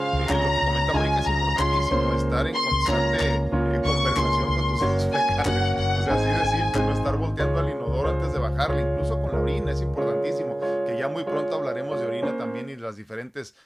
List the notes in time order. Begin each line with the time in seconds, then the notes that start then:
Already playing: C#3 G#3 C#4 F4 C5 C#5 F5
0.13 C#2
0.29 C#2 G#3 C#4 F4 C#5 A#5, clap
0.62 C#2
0.93 C#2 G#3 C#4 F4 D#5 G#5
1.26 C#2 A#5
1.58 C#2 G#3 C#4 F4 C#5 C6, clap
1.91 C#2 C#3 A#3 C#4 F4 C5
2.55 C6
2.71 C#2
2.87 C#2 A#3 C#4 F4 C#5 A#5, clap
3.19 C#2 A#5, clap
3.52 C#2 A#3 C#4 F4 C#5
3.85 C#2 C#6
4.16 C#2 A#3 C#4 F4 G#4 C6, clap
4.48 C#2 C6
4.81 F#1 A#3 C#4 F#4 C#5
5.13 G#5
5.29 F#1
5.45 F#1 A#3 C#4 F#4 C#5 F#5, clap
5.77 F#1 F#5
6.09 G#1 G#2 G#3 C4 D#4 C5 G#5
6.42 G#1
6.74 G#1 G#3 C4 D#4 C5, clap
7.06 G#1
7.38 C#2 C#3 G#3 F4 C#5
7.87 C#2
8.03 C#2 G#3 F4 C5
8.36 C#2
8.68 C#2 G#3 F4 C#5
9.00 C#2
9.32 C#2 G#3 F4 A#4
9.64 C#2
9.97 C#3 G#3 F4 C#5
10.61 G#3 F4 C#5
11.26 G#3 F4 C#5
11.90 G#3 F4 C#5
12.22 A#3 C#4 C5